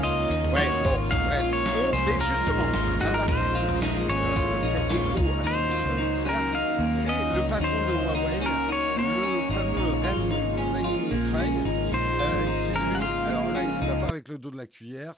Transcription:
0.00 0.28 C#2 medium
0.00 1.07 C#3 medium
0.00 5.40 A#3 medium
0.00 5.40 C#4 medium
0.00 1.08 D#4 medium
0.00 5.40 F4 medium
0.00 0.31 F4 medium
0.00 0.54 D#5 medium
0.04 tambourine medium
0.30 0.82 D#2 medium
0.30 0.58 D#4 medium
0.30 tambourine medium
0.45 floor tom medium
0.56 0.84 F#4 medium
0.56 0.95 C#5 medium
0.56 snare loud
0.56 tambourine medium
0.72 floor tom medium
0.85 1.12 G#1 medium
0.85 1.12 F4 medium
0.85 kick loud
0.85 tambourine medium
1.11 1.89 A#1 loud
1.11 5.41 F3 medium
1.11 5.41 G#3 medium
1.11 1.39 D#4 medium
1.11 1.53 F5 loud
1.11 kick loud
1.11 floor tom loud
1.39 1.66 F4 medium
1.39 tambourine medium
1.53 1.93 C#5 medium
1.66 1.93 D#4 medium
1.66 snare loud
1.66 tambourine medium
1.93 2.44 C2 medium
1.93 2.20 C#4 medium
1.93 2.21 C5 medium
1.93 tambourine medium
2.06 floor tom medium
2.20 2.47 F4 medium
2.20 2.97 A#4 medium
2.20 tambourine medium
2.47 2.73 A#1 medium
2.47 2.74 D#4 medium
2.47 kick medium
2.47 tambourine medium
2.61 floor tom medium
2.74 3.00 G#1 medium
2.74 3.01 F4 medium
2.74 snare loud
2.74 tambourine medium
2.87 floor tom medium
3.00 3.27 G#1 medium
3.00 3.27 D#4 medium
3.00 3.15 F#4 medium
3.00 tambourine medium
3.14 3.28 A#4 medium
3.28 4.05 A#1 loud
3.28 3.55 D#4 medium
3.28 3.79 C5 medium
3.28 kick loud
3.28 floor tom loud
3.55 3.82 F4 medium
3.55 tambourine medium
3.69 floor tom medium
3.82 4.09 D#4 medium
3.82 snare loud
3.82 tambourine medium
4.09 4.60 G#1 medium
4.09 4.36 C#4 medium
4.09 5.14 C#5 loud
4.09 tambourine medium
4.23 floor tom medium
4.36 4.63 F4 medium
4.36 kick medium
4.36 tambourine medium
4.63 5.15 A#1 medium
4.63 4.90 D#4 medium
4.63 tambourine medium
4.77 floor tom medium
4.90 5.17 F4 medium
4.90 snare loud
4.90 tambourine medium
5.04 floor tom medium
5.17 5.43 C#2 medium
5.17 5.43 D#4 medium
5.17 kick loud
5.17 tambourine medium
5.44 5.83 D#2 loud
5.44 9.73 D#3 medium
5.44 9.73 F#3 medium
5.44 14.05 A#3 medium
5.44 9.73 C#4 medium
5.44 5.71 D#4 medium
5.44 9.73 F#4 medium
5.44 6.23 C5 medium
5.71 5.98 F4 medium
5.84 6.62 C#2 medium
5.98 6.25 D#4 medium
6.25 6.52 C#4 medium
6.25 6.55 A#4 medium
6.52 6.80 D#4 medium
6.52 7.09 F5 loud
6.79 7.30 D#2 medium
6.79 7.06 A#3 medium
7.06 7.33 C#4 medium
7.06 7.46 D#5 loud
7.33 7.59 C#2 medium
7.33 7.60 D#4 medium
7.60 8.01 D#2 loud
7.60 7.88 D#4 loud
7.64 8.13 C5 medium
7.88 8.15 F4 medium
8.01 9.46 C#2 medium
8.15 8.41 D#4 medium
8.41 8.68 C#4 medium
8.46 8.72 A#4 medium
8.68 8.96 D#4 medium
8.68 8.98 C#5 loud
8.96 9.23 A#3 medium
8.96 9.48 C#5 loud
9.23 9.50 C#4 medium
9.49 9.75 G#1 medium
9.49 9.76 D#4 medium
9.76 10.15 A#1 loud
9.76 14.10 C#3 medium
9.76 14.05 F3 medium
9.76 14.05 G#3 medium
9.76 10.04 D#4 loud
9.76 14.05 F4 medium
10.04 10.31 F4 medium
10.17 10.94 G#1 medium
10.31 10.57 D#4 medium
10.57 10.85 C#4 medium
10.84 11.12 F4 medium
11.11 11.63 A#1 medium
11.11 11.39 A#3 medium
11.38 11.65 C#4 medium
11.65 11.91 G#1 medium
11.65 11.91 D#4 medium
11.92 12.31 A#1 loud
11.92 12.20 D#4 medium
11.92 12.75 C5 medium
12.19 12.47 F4 medium
12.33 13.78 G#1 medium
12.47 12.73 D#4 medium
12.74 13.01 C#4 medium
12.74 12.96 A#4 medium
12.95 13.02 F#5 medium
13.01 13.28 F4 medium
13.01 13.79 F5 medium
13.28 13.55 A#3 medium
13.55 13.81 C#4 medium
13.82 14.08 C#2 medium
13.82 14.08 D#4 medium

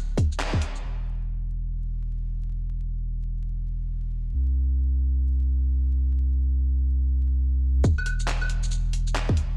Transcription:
0.00 0.82 D1 medium
0.18 kick loud
0.18 open hi-hat medium
0.32 shaker soft
0.40 clap loud
0.40 shaker medium
0.53 kick medium
0.62 open hi-hat medium
0.75 shaker soft
0.84 4.32 E1 medium
4.34 7.83 C2 medium
7.84 9.57 E1 medium
7.84 kick loud
7.84 shaker medium
7.98 claves medium
8.06 open hi-hat medium
8.06 claves medium
8.20 shaker medium
8.28 clap loud
8.28 shaker medium
8.41 claves medium
8.50 open hi-hat medium
8.63 shaker medium
8.71 shaker medium
8.93 open hi-hat medium
9.07 shaker soft
9.16 clap loud
9.16 shaker medium
9.29 kick loud
9.37 open hi-hat medium

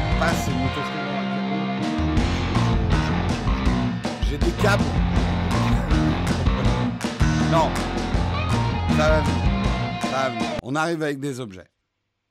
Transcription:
0.00 0.10 G#3 loud
0.00 1.77 F4 medium
0.11 0.29 B1 medium
0.11 0.28 B2 medium
0.11 0.29 F#3 loud
0.11 0.30 B3 loud
0.11 kick medium
0.11 ride medium
0.29 0.48 F1 medium
0.29 0.44 F2 medium
0.29 0.44 C3 medium
0.29 snare loud
0.29 clap medium
0.29 ride medium
0.47 0.67 F1 medium
0.47 0.63 F2 medium
0.47 0.63 C3 medium
0.47 ride medium
0.65 1.78 C3 loud
0.65 1.78 G3 loud
0.65 1.78 C4 loud
1.79 2.16 D#3 medium
1.79 2.17 A#3 medium
1.79 2.17 D#4 medium
1.79 snare medium
1.98 floor tom medium
2.17 2.52 F1 medium
2.17 2.55 F2 medium
2.17 2.53 C3 loud
2.17 2.53 F3 loud
2.17 kick loud
2.17 snare loud
2.17 crash loud
2.17 crash medium
2.54 2.72 A#1 loud
2.54 2.71 A#2 medium
2.54 2.73 F3 loud
2.54 2.73 A#3 loud
2.54 snare loud
2.54 crash medium
2.72 2.90 F1 medium
2.72 2.87 F2 medium
2.72 2.87 C3 medium
2.72 kick medium
2.90 3.10 D#2 loud
2.90 3.09 D#3 medium
2.90 3.09 A#3 loud
2.90 3.09 D#4 loud
2.90 kick loud
2.90 snare loud
2.90 crash medium
3.08 3.26 F2 medium
3.08 3.25 C3 loud
3.08 3.29 F3 loud
3.13 3.29 F1 loud
3.26 3.43 F2 medium
3.26 3.43 C3 medium
3.26 snare loud
3.26 crash medium
3.33 3.46 F1 medium
3.47 3.65 C2 medium
3.47 3.65 C3 medium
3.47 3.66 G3 loud
3.47 3.67 C4 loud
3.47 kick medium
3.65 3.83 B1 medium
3.65 3.84 B2 loud
3.65 3.84 F#3 loud
3.65 3.85 B3 loud
3.65 kick loud
3.65 snare loud
3.65 crash medium
4.04 snare loud
4.04 crash medium
4.23 kick medium
4.41 kick loud
4.41 snare loud
4.41 crash medium
4.58 4.78 A#1 medium
4.58 4.77 A#2 loud
4.58 4.77 F3 loud
4.58 4.78 A#3 loud
4.78 4.96 F1 medium
4.78 4.93 F2 medium
4.78 4.93 C3 medium
4.78 snare loud
4.78 crash medium
4.94 5.15 F1 loud
4.94 5.13 F2 loud
4.94 5.14 C3 loud
4.94 5.15 F3 loud
4.94 kick loud
5.14 5.51 F1 loud
5.14 5.52 F2 loud
5.14 5.51 C3 loud
5.14 5.51 F3 loud
5.14 kick loud
5.14 snare loud
5.14 crash medium
5.51 5.70 A#1 loud
5.51 5.70 A#2 loud
5.51 5.71 F3 loud
5.51 5.71 A#3 loud
5.51 snare loud
5.51 clap medium
5.51 crash medium
5.70 5.89 F1 medium
5.70 5.86 F2 medium
5.70 5.86 C3 medium
5.70 kick medium
5.88 6.08 D#2 loud
5.88 6.08 D#3 medium
5.88 6.09 A#3 loud
5.88 6.09 D#4 loud
5.88 kick loud
5.88 crash medium
5.92 snare loud
6.07 6.27 F1 medium
6.07 6.25 F2 medium
6.07 6.26 C3 loud
6.07 6.28 F3 loud
6.26 6.45 F1 medium
6.26 6.42 F2 medium
6.26 6.42 C3 medium
6.26 snare loud
6.26 clap medium
6.26 crash medium
6.45 6.64 C2 medium
6.45 6.61 C3 loud
6.45 6.63 G3 loud
6.45 6.63 C4 loud
6.45 kick medium
6.61 6.83 B1 medium
6.61 6.82 B2 loud
6.61 6.83 F#3 loud
6.61 6.83 B3 loud
6.61 kick loud
6.61 crash medium
6.66 snare loud
7.02 snare loud
7.02 clap loud
7.02 crash medium
7.20 7.56 D#2 medium
7.20 7.58 D#3 medium
7.20 7.58 A#3 loud
7.20 7.58 D#4 medium
7.20 kick loud
7.20 clap medium
7.20 crash loud
7.40 snare loud
7.40 crash medium
7.57 8.11 F1 medium
7.57 8.11 F2 medium
7.57 8.11 C3 medium
7.57 8.12 F3 loud
7.77 snare medium
7.77 clap loud
7.96 snare medium
8.12 8.49 F1 medium
8.12 8.50 F2 loud
8.12 8.50 C3 loud
8.12 8.49 F3 loud
8.12 kick loud
8.12 snare loud
8.12 crash medium
8.34 8.52 D#5 loud
8.50 8.68 A#1 loud
8.50 8.70 A#2 medium
8.50 8.70 F3 loud
8.50 8.71 A#3 medium
8.50 snare loud
8.50 clap medium
8.50 crash medium
8.54 8.72 A#4 medium
8.69 8.87 F1 medium
8.69 8.86 F2 medium
8.69 8.86 C3 medium
8.74 8.91 G#4 medium
8.87 9.06 D#2 medium
8.87 9.08 D#3 medium
8.87 9.08 A#3 loud
8.87 9.09 D#4 loud
8.87 snare loud
8.87 crash medium
8.92 9.09 D#5 loud
9.07 9.26 F1 medium
9.07 9.25 F2 medium
9.07 9.26 C3 medium
9.07 9.28 F3 loud
9.07 9.28 A#4 medium
9.07 kick loud
9.26 9.45 F1 medium
9.26 9.42 F2 medium
9.26 9.43 C3 medium
9.26 9.47 G#4 medium
9.26 snare loud
9.26 clap medium
9.26 crash medium
9.44 9.63 C2 medium
9.44 9.63 C3 medium
9.44 9.64 G3 loud
9.44 9.64 C4 loud
9.44 10.56 F4 medium
9.44 kick loud
9.64 9.83 B1 medium
9.64 9.83 B2 medium
9.64 9.84 F#3 loud
9.64 9.84 B3 loud
9.64 kick loud
9.64 snare loud
9.64 crash medium
10.02 snare loud
10.02 clap medium
10.02 crash medium
10.40 snare loud
10.40 crash medium

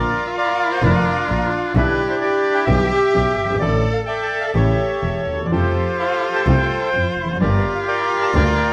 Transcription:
0.00 0.80 F4 medium
0.00 1.78 F4 loud
0.00 0.36 A#4 medium
0.00 0.26 D5 medium
0.26 0.31 E5 medium
0.38 0.83 A#4 medium
0.38 1.26 D5 medium
0.38 0.69 F5 loud
0.72 0.82 C5 medium
0.82 1.02 F1 medium
0.82 1.02 F1 loud
0.82 1.02 F2 medium
0.82 1.02 D3 medium
0.82 1.02 F3 medium
0.82 1.02 A#3 medium
0.82 1.72 D4 medium
0.82 1.02 F4 medium
0.82 1.72 F4 medium
0.82 1.49 A#4 medium
1.29 1.48 A#1 medium
1.29 1.48 A#2 medium
1.75 1.94 B1 loud
1.75 1.95 B1 medium
1.75 1.95 B2 loud
1.75 1.95 D3 medium
1.75 1.95 G3 medium
1.75 1.95 B3 medium
1.75 2.65 D4 medium
1.75 1.95 E4 medium
1.75 2.65 E4 medium
1.75 2.22 G4 loud
1.75 2.08 B4 medium
2.10 2.15 C5 medium
2.21 3.63 G4 loud
2.21 2.66 G4 medium
2.21 2.54 D5 medium
2.55 2.60 G5 loud
2.65 2.87 B1 medium
2.65 2.87 B2 medium
2.65 2.87 D3 medium
2.65 2.87 G3 medium
2.65 2.87 B3 medium
2.65 2.88 E4 medium
2.65 3.57 G4 medium
2.65 3.56 E5 loud
3.13 3.34 B1 medium
3.13 3.34 B2 medium
3.38 3.61 G1 medium
3.45 3.50 F#1 medium
3.50 3.56 G1 medium
3.55 3.61 G#1 medium
3.60 3.81 A1 medium
3.60 3.81 A2 medium
3.60 3.81 D3 medium
3.60 3.81 E3 medium
3.60 3.81 A3 medium
3.60 3.81 E4 medium
3.60 4.51 A4 medium
3.60 4.07 A4 medium
3.60 3.97 D5 medium
3.93 3.99 F5 medium
4.06 4.56 A4 medium
4.06 4.52 D5 medium
4.06 4.51 E5 medium
4.06 4.43 G5 medium
4.40 4.46 F5 medium
4.54 4.75 A1 medium
4.54 4.75 A2 medium
4.54 4.75 C#3 medium
4.54 4.75 E3 medium
4.54 4.75 A3 medium
4.54 4.75 E4 medium
4.54 5.26 G4 medium
4.54 5.47 A4 medium
4.54 5.47 C#5 medium
4.54 5.22 E5 medium
5.02 5.22 E1 soft
5.02 5.23 E1 medium
5.02 5.22 E2 medium
5.28 5.50 D#2 soft
5.32 5.38 D2 medium
5.39 5.45 D#2 medium
5.45 5.51 E2 medium
5.45 5.51 D5 soft
5.51 5.71 F2 medium
5.51 5.71 C3 medium
5.51 5.71 F3 medium
5.51 5.71 G3 medium
5.51 5.71 A3 medium
5.51 7.36 F4 medium
5.51 5.71 F4 medium
5.51 6.43 G4 medium
5.51 5.98 A4 medium
5.51 5.98 C5 medium
5.99 6.90 A4 medium
5.99 6.48 C5 medium
5.99 6.35 F5 medium
6.36 6.41 A5 loud
6.46 6.66 C2 loud
6.46 6.66 C2 medium
6.46 6.66 C3 medium
6.46 6.66 G3 medium
6.46 6.66 A3 medium
6.46 6.67 F4 medium
6.46 7.38 C5 medium
6.46 7.14 G5 medium
6.93 7.13 F2 medium
6.93 7.14 F2 medium
6.93 7.14 F3 medium
7.18 7.40 F1 soft
7.25 7.29 E2 soft
7.31 7.35 F2 medium
7.36 7.41 F#2 medium
7.40 7.60 G1 loud
7.40 7.60 G1 medium
7.40 7.60 G2 medium
7.40 7.60 D3 medium
7.40 7.60 G3 medium
7.40 7.60 A#3 medium
7.40 8.73 F4 loud
7.40 7.61 G4 medium
7.40 8.31 G4 medium
7.40 7.87 A#4 medium
7.40 7.73 D5 medium
7.75 7.80 F5 medium
7.88 8.34 A#4 medium
7.88 8.34 D5 medium
7.88 8.20 G5 medium
8.23 8.28 A5 loud
8.34 8.54 D2 loud
8.34 8.54 D2 medium
8.34 8.54 D3 medium
8.34 8.54 G3 medium
8.34 8.54 A#3 medium
8.34 8.54 G4 medium
8.34 8.73 A#4 medium
8.34 8.73 D5 medium
8.34 8.73 G5 loud

